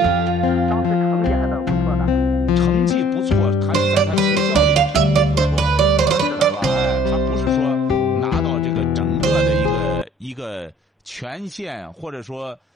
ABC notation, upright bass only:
X:1
M:4/4
L:1/8
Q:1/4=72
K:Gmix
V:1 name="Upright bass" clef=bass
F,,3 C,, C,,4 | G,,3 D,, D,,4 | C,,3 G,, E,, E,, D,, B,,, |]